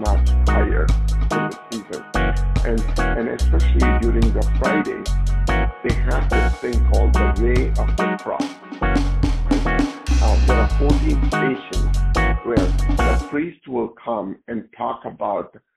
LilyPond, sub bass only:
\new Staff \with { instrumentName = "Sub bass" } { \clef bass \time 4/4 \key b \major \tempo 4 = 72 b,,8. gis,,8. r4 fis,,8 e,,8. r16 | b,,8. gis,,8. r8 fis,,8 gis,,16 r16 fis,,8 ais,,16 r16 | b,,8. gis,,8. r4 fis,,8 e,,8. r16 | b,,8. gis,,8. r8 fis,,8 gis,,16 r16 fis,,8 ais,,16 r16 | }